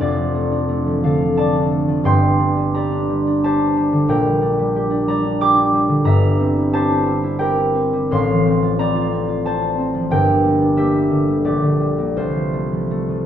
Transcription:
harp
Already playing: F3 A3 D4 A4 E5 F5
0.00 F1 F2 F4 D5
0.18 F3
0.35 A3
0.52 D4
0.69 A3
0.87 F3
1.03 D3 A4 F5
1.20 F3
1.37 A3 D5 A5
1.55 D4
1.71 A3
1.88 F3
2.04 G1 G2 G5 C6
2.23 G3
2.39 D4
2.56 G3
2.74 G4 D5 A#5
2.92 D4
3.09 G3
3.27 D4
3.44 G4 C5 A5
3.60 D4
3.77 G3
3.92 D3
4.08 A#1 A#2 A#4 G5
4.25 G3
4.42 D4
4.59 G3
4.76 G4
4.91 D4
5.08 G3 D5 A#5
5.24 D4
5.40 G4 G5 D6
5.56 D4
5.73 G3
5.89 D3
6.04 G1 G2 E5 A#5
6.22 G3
6.40 C4
6.57 E4
6.73 G4 C5 A5
6.90 E4
7.06 C4
7.23 E4
7.39 G4 A#4 G5
7.57 E4
7.75 C4
7.93 G3
8.11 A1 A2 F5 C6
8.29 F3
8.46 C4
8.63 F4
8.78 C4 D5 A#5
8.95 F4
9.12 C4
9.28 F4
9.45 C4 C5 A5
9.62 F4
9.78 C4
9.94 F3
10.10 G1 G2 A#4 G5
10.28 G3
10.44 A#3
10.61 D4
10.76 A#3 G4 E5
10.94 G3
11.11 D3
11.28 G3
11.44 A#1 G4 D5
11.63 D3
11.80 G3
11.98 A#3
12.17 C2 F4 C5
12.35 F3
12.53 A3
12.72 F3
12.91 A3
13.09 F3

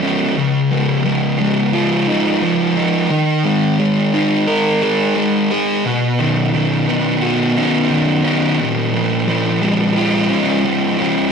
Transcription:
distorted electric guitar
Already playing: F3 G#3 F4
0.03 C#4
0.37 C#3
0.71 F3
1.04 F3
1.39 G#3
1.73 F4
2.08 D#4
2.42 F3
2.76 D#4
3.11 D#3
3.45 G#3
3.79 G#3
4.14 D#4
4.47 A#4
4.82 G#4
5.16 G#3
5.51 G#4
5.85 B2
6.19 D#3
6.54 D#3
6.88 B3
7.22 F#4
7.57 C#4
7.91 D#3
8.24 C#4
8.59 A#2
8.93 F3
9.27 F3
9.62 G#3
9.96 F4
10.30 C#4
10.65 F3
10.99 C#4

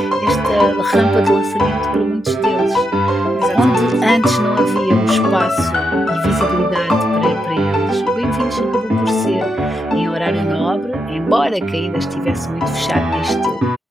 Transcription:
honky-tonk piano
Already playing: G3 D4 B5
0.11 C5 C6
0.27 D2 B4 B5
0.45 C5 C6
0.60 G3 D4 B4 B5
0.93 G2 G4 D5 G5
1.27 G3 D4 A4 A5
1.60 D2 B4 G5 B5
1.93 G3 D4
2.26 C3
2.44 A4 A5
2.59 G3 E4 G4 G5
2.75 B4 B5
2.92 G2
3.08 C5 C6
3.25 G3 E4
3.42 B4 G5 B5
3.58 B2
3.74 A4 A5
3.91 G3 B3 D4
4.09 B4 B5
4.24 B2 D5 B5 D6
4.57 G3 B3 D4 B4 B5
4.76 C5 C6
4.90 A2
5.09 D5 D6
5.24 G3 C#4 A4 C#5 C#6
5.40 E5 E6
5.58 E2
5.74 F#5 F#6
5.91 G3 C#4 A4
6.07 E5 E6
6.24 D2
6.41 D5 D6
6.58 F#3 C4 A4
6.75 C5 C6
6.90 A2 D5 A5 D6
7.23 F#3 C4 A4 B4 G5 B5
7.57 G2
7.74 A4 A5
7.89 G3 B3 G4 G5
8.07 B4 B5
8.23 D2
8.40 C5 C6
8.57 G3 B3 G4
8.73 B4 B5
8.90 A2
9.07 A4 A5
9.24 G3 C#4 E4
9.41 F#4 D5 F#5
9.57 D2
9.91 A3 C4 D4 A4 A5
10.25 G2 G4 D5 G5
10.58 G3 B3 D4
10.93 D2
11.26 G3 B3 D4
11.61 G2
11.94 F#1 F#2
12.27 E1 E2
12.61 D1 D2 E5 G5 B5
12.95 E2
13.12 A5
13.28 G3 B3 E4 G5
13.44 B5
13.61 B2

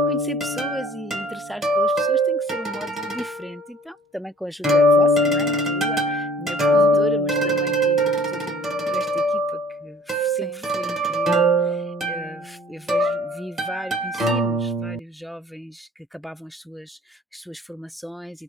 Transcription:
guzheng
Already playing: D3 D4 G4 C5 D5
0.41 F5
0.58 G5
0.90 F5
1.11 F5
1.62 D5
1.97 C5
2.49 A#4
2.65 A#4
2.73 A#4
2.81 A#4
2.87 A#4
2.96 A#4
3.03 A#4
3.10 A#4
3.18 A#4
4.64 D3
4.69 D5
5.16 F5
5.25 F5
5.31 F5
5.39 F5
5.47 F5
5.53 F5
5.58 F5
5.66 F5
5.81 G5
5.97 G5
6.47 F5
6.59 D3 D5
7.29 C5
7.36 C5
7.41 C5
7.49 C5
7.57 C5
7.67 C5
7.73 C5
7.82 C5
7.98 A#4
8.06 A#4
8.13 A#4
8.17 A#4
8.24 A#4
8.33 A#4
8.40 A#4
8.47 A#4
8.64 D5
8.70 D5
8.79 D5
8.86 D5
8.94 D5
9.01 D5
9.07 D5
9.17 D5
10.09 C5
10.63 D5
10.69 D5
10.74 D5
10.83 D5
10.89 D5
10.96 D5
11.05 D5
11.13 D5
11.26 F3
11.32 F5
11.75 D5
12.01 G5
12.88 F5
13.58 G5
13.91 G5
14.14 C6 D6
14.20 A#2
14.27 A#5

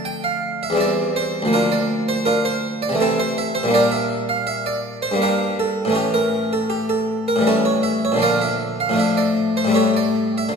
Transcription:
harpsichord
Already playing: F2 D3 A3 D4
0.05 G5
0.24 F5
0.63 E5
0.70 E2 E3
0.75 G3 C4
0.81 D5
1.16 C5
1.42 D2 F3
1.48 A#3
1.53 D4 F4 A#4
1.72 D5
2.09 C5
2.25 D4 F4 A#4
2.45 C5
2.82 D5
2.89 C3 E3
2.95 A3
3.00 C4 E4 A4
3.20 C5
3.38 E5
3.55 C5
3.63 A#2 G3
3.68 A#3 D4
3.74 G4 A#4 D5
3.92 E5
4.29 F5
4.47 E5
4.66 D5
5.02 C5
5.12 G2 G3
5.16 A#3
5.22 D4 G4 A#4
5.60 A4
5.85 A2 E3
5.90 A3 C#4
5.95 G4
6.14 A#4
6.53 A4
6.70 G4
6.89 A4
7.28 A#4
7.36 A2 E3
7.41 G3
7.47 C#4 E4 A4
7.65 C#5
7.83 E5
8.05 C#5
8.12 A#2 D3
8.16 F3 D4
8.22 F4 A#4 D5
8.42 E5
8.80 F5
8.89 A2 F3 A3
8.96 D4 E5
9.17 D5
9.57 C5
9.65 A2 G3
9.70 A3 E4
9.74 G4 A4 C#5
9.96 D5
10.38 E5
10.49 D3 F3
10.53 A3

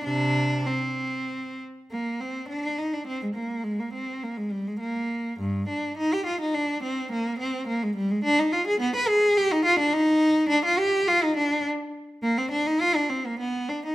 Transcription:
cello
0.05 C3 D4
0.67 C4
1.91 A#3
2.20 C4
2.49 D4
2.79 D#4
2.94 D4
3.07 C4
3.23 G#3
3.35 A#3
3.64 G#3
3.80 A#3
3.93 C4
4.23 A#3
4.37 G#3
4.52 G3
4.68 G#3
4.80 A#3
5.40 G2
5.69 D4
5.97 D#4
6.13 G4
6.26 F4
6.41 D#4
6.54 D4
6.83 C4
7.12 A#3
7.39 C4
7.67 A#3
7.83 G#3
7.96 G3
8.11 G#3
8.24 D4
8.39 D#4
8.53 F4
8.67 G#4
8.80 B3
8.96 B4
9.08 G#4
9.37 G4
9.52 D#4
9.65 F4
9.79 D4
9.94 D#4
10.49 D4
10.65 F4
10.78 G4
11.08 F4
11.24 D#4
11.37 D4
12.23 A#3
12.38 C4
12.51 D4
12.67 D#4
12.81 F4
12.95 D4
13.09 C4
13.26 A#3
13.40 B3
13.69 D4
13.86 D#4

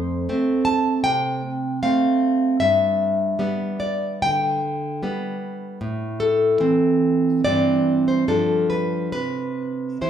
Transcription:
nylon-string guitar
Already playing: F2 C5
0.29 A3 C4
0.65 A5
1.04 C3 G5
1.83 A3 C4 F5
2.60 G2 E5
3.39 G3 B3
3.80 D5
4.22 D3 G5
5.03 G3 B3
5.81 A2
6.20 A4
6.60 E3 C4
7.44 G2 E3 C4 D5
8.08 C5
8.28 G2 F3 D4 A4
8.70 B4
9.12 C3 B4
10.01 E3 E4 C5

